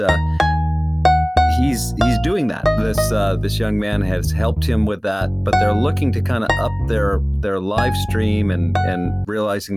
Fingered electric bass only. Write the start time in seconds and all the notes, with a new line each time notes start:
0.08 D#2
0.41 D#2
1.36 D#2
1.68 A#1
2.00 A#1
2.63 G#1
2.95 G#1
3.92 G#1
4.24 D#2
4.56 D#2
5.21 F#1
5.52 F#1
6.48 F#1
6.79 C#2
7.12 C#2
7.76 F#1
8.08 F#1
9.05 F#1